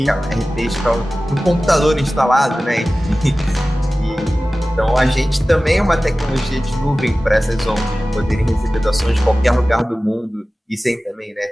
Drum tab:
CC |----------------|----------------|x---------------|----------------|
HH |x-x-x-x-x-x-x-x-|x-x-x-x---------|x---x---x---x---|x---x---x---x---|
SH |----------------|----------------|--x--------x----|---------x----x-|
CP |--------x-------|----------------|------x-x-------|--------x-------|
SD |---r---r-------r|---r---r----rr-r|---r---r-------r|---r---r--------|
BD |----------------|----------------|o---------------|o------------oo-|

CC |----------------|----------------|----------------|
HH |x---x---x---x---|x---xx--x---x---|x---x---x---x---|
SH |--x--------x----|---------x----x-|--x--------x----|
CP |------x-x-------|------x-x-------|------x-x-------|
SD |---r---r-------r|---r---r--------|---r---r--------|
BD |o---------------|o------------oo-|o---------------|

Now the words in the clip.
Ficavam, RPs ficavam no computador instalado, né? Enfim. E, então, a gente também é uma tecnologia de nuvem para essas ONGs poderem receber doações de qualquer lugar do mundo e sem também, né?